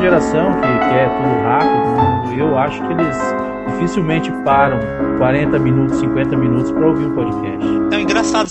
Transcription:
Already playing: D#2 D#5
0.09 A3 C#4 F#4
0.47 A3 C#4 F#4
0.63 E5
0.81 A3 C#4 F#4 F#5
1.23 A3 C#4 F#4
1.60 A3 C#4 F#4 G#5
1.98 G#1 A5
2.40 G#3 C4 F#4
2.80 G#3 C4 F#4
2.99 E5
3.20 G#3 C4 F#4 C5
3.66 G#3 C4 F#4
4.08 G#3 C4 F#4
4.50 C#2 C#5
4.99 G#3 C#4 E4
5.45 G#3 C#4 E4
5.91 G#3 C#4 E4
6.34 G#3 C#4 E4
6.76 G#3 C#4 E4
7.18 G#2
7.61 G#3 C#4 E4
8.05 G#3 C#4 E4

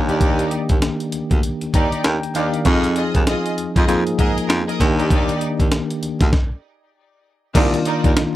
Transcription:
Already playing: D#2 D#3 A#3 D4 G4
0.09 D#4 G4 D5, closed hi-hat
0.20 D#4 G4 D5, kick, closed hi-hat
0.39 closed hi-hat
0.51 closed hi-hat
0.69 D#2, kick, closed hi-hat
0.82 snare, closed hi-hat
1.00 closed hi-hat
1.12 D2, closed hi-hat
1.31 D2, kick, closed hi-hat
1.43 closed hi-hat
1.61 D#2, closed hi-hat
1.73 D#2 D#4 G4 D5 A#5, kick, closed hi-hat
1.92 closed hi-hat
2.04 D#2 G5, snare, closed hi-hat
2.23 closed hi-hat
2.34 D#2 D#3 A#3 D4 D#4 G4 D5 F5, closed hi-hat
2.54 closed hi-hat
2.65 F2 F3 C4 D#4 F4 G#4 D#5, kick, closed hi-hat
2.84 closed hi-hat
2.96 F4 G#4 D#5, closed hi-hat
3.15 D#2, kick, closed hi-hat
3.27 F4 G#4 D#5, snare, closed hi-hat
3.46 closed hi-hat
3.58 F2, closed hi-hat
3.76 F2 F4 G#4 D#5, kick, closed hi-hat
3.88 F2 F3 A#3 D#4 G#4, closed hi-hat
4.06 G#2, closed hi-hat
4.18 G#2 G#4 A#4 D#5, kick, closed hi-hat
4.38 closed hi-hat
4.48 F2, snare, closed hi-hat
4.67 G#4 A#4 D#5, closed hi-hat
4.80 D#2 D#3 A#3 D4 G4, kick, closed hi-hat
4.98 D#4 G4 D5, closed hi-hat
5.09 D#4 G4 D5, kick, closed hi-hat
5.29 closed hi-hat
5.41 closed hi-hat
5.60 D#2, kick, closed hi-hat
5.72 snare, closed hi-hat
5.91 closed hi-hat
6.02 D2, closed hi-hat
6.21 D2, kick, snare, closed hi-hat
6.33 kick, snare
7.55 C2 D#3 A#3 D4 D#4 F4 A#4 D5, kick, closed hi-hat, crash
7.74 closed hi-hat
7.85 D#4 F4 A#4 D5, closed hi-hat
8.04 D#2, kick, closed hi-hat
8.16 F2, snare, closed hi-hat

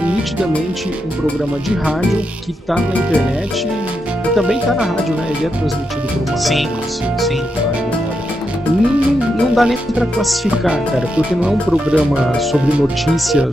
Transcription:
Already playing: G1
0.00 G3 G4 G5, high bongo, maracas
0.18 D2 F3 A#3 D4 G4 A#4 D5, high bongo, low bongo, short guiro, claves, maracas
0.36 F3 A#3 D4 F4 G4 F5, short guiro, maracas
0.55 D3 A3 C4 F4, high bongo, long guiro, claves, maracas
0.73 A3 A4 C5, high bongo, maracas
0.92 D3 A3 C4 F4, high bongo, short guiro, maracas
1.10 A#1 C4 A4 A#4, high bongo, short guiro, maracas
1.29 muted steel-string acoustic guitar stroke, high bongo, long guiro, claves, maracas
1.47 F3 F4 F5, high bongo, maracas
1.65 A1 F3 A3 A#3 D4 F4 A4 A#4, high bongo, low bongo, short guiro, maracas
1.84 A3 D4 F4, short guiro, claves, maracas
2.02 A1 G3 A3 C#4 E4 G4 A4, low bongo, long guiro, claves, maracas
2.76 G1 G3 A#3 D4 F4 G4 A#4, low bongo, long guiro, claves, maracas
2.95 G1 G3 A#3 D4 F4 G4 A#4, low bongo, long guiro, claves, maracas
3.14 G1 G3 A#3 D4 F4 G4 A#4, low bongo, long guiro, claves, maracas
3.50 D3 A3 C4 F4 D5, cowbell, long guiro, claves, maracas
3.69 A3 A4 C5 A5, maracas
3.87 cowbell, short guiro, maracas
4.06 A#1 F3 F4 F5, short guiro, maracas
4.24 A#3 A#4 A#5, muted steel-string acoustic guitar stroke, cowbell, long guiro, claves, maracas
4.43 F4 F5 F6, maracas
4.61 A1 F3 A3 D4 F4 D5, cowbell, short guiro, maracas
4.79 A3 D4 F4 A4 E5 A5, short guiro, claves, maracas
4.97 E3 G3 C#4 E4 E5, cowbell, long guiro, maracas
5.17 A3 A4 A5, maracas
5.34 cowbell, short guiro, claves, maracas
5.53 G1 F4, short guiro, maracas
5.71 muted steel-string acoustic guitar stroke, cowbell, long guiro, maracas
5.90 D4 D5 D6, cowbell, maracas
6.08 D2 F3 A#3 D4 G4, cowbell, short guiro, claves, maracas
6.26 F3 A#3 D4 F4 G4 F5 F6, cowbell, short guiro, maracas
6.44 D3 A3 C4 F4 D5, cowbell, long guiro, claves, maracas
6.64 A3 A4 C5 A5, maracas
6.82 cowbell, short guiro, maracas
7.00 A#1 F3 F4 F5, short guiro, maracas
7.18 A#3 A#4 A#5, muted steel-string acoustic guitar stroke, cowbell, long guiro, claves, maracas
7.37 F4 F5 F6, maracas
7.55 A1 F3 A3 D4 F4 D5, cowbell, short guiro, maracas
7.73 A3 D4 F4 A4 E5 A5, short guiro, claves, maracas
7.91 E3 G3 C#4 E4 E5, cowbell, long guiro, maracas
8.11 A3 A4 A5, maracas
8.29 cowbell, high bongo, short guiro, claves, maracas
8.41 high bongo
8.47 G1 F4, short guiro, maracas
8.54 high bongo
8.65 muted steel-string acoustic guitar stroke, cowbell, low bongo, long guiro, maracas
8.78 low bongo
8.84 D4 D5 D6, cowbell, maracas
8.90 low bongo
9.02 D2 F3 A#3 D4 G4, cowbell, short guiro, claves, maracas
9.21 F3 A#3 D4 F4 G4 F5 F6, cowbell, short guiro, maracas
9.27 low bongo
9.38 D3 A3 C4 F4 D5, cowbell, long guiro, claves, maracas
9.58 A3 A4 C5 A5, maracas
9.76 cowbell, short guiro, maracas
9.94 A#1 F3 F4 F5, short guiro, maracas
10.13 A#3 A#4 A#5, muted steel-string acoustic guitar stroke, cowbell, long guiro, claves, maracas
10.31 F4 F5 F6, maracas
10.49 A1 F3 A3 D4 F4 D5, cowbell, short guiro, maracas
10.68 A3 D4 F4 A4 E5 A5, short guiro, claves, maracas
10.86 E3 G3 C#4 E4 E5, cowbell, long guiro, maracas
11.05 A3 A4 A5, maracas
11.23 cowbell, short guiro, claves, maracas
11.42 G1 F4, short guiro, maracas
11.60 muted steel-string acoustic guitar stroke, cowbell, long guiro, maracas
11.79 D4 D5 D6, cowbell, maracas
11.97 D2 F3 A#3 D4 G4, cowbell, short guiro, claves, maracas
12.15 F3 A#3 D4 F4 G4 F5 F6, cowbell, short guiro, maracas
12.33 D3 A3 C4 F4 D5, cowbell, long guiro, claves, maracas
12.52 A3 A4 C5 A5, maracas
12.71 cowbell, short guiro, maracas
12.89 A#1 F3 F4 F5, short guiro, maracas
13.07 A#3 A#4 C5 A#5, muted steel-string acoustic guitar stroke, cowbell, long guiro, claves, maracas
13.25 F4 A#4 F5 F6, maracas

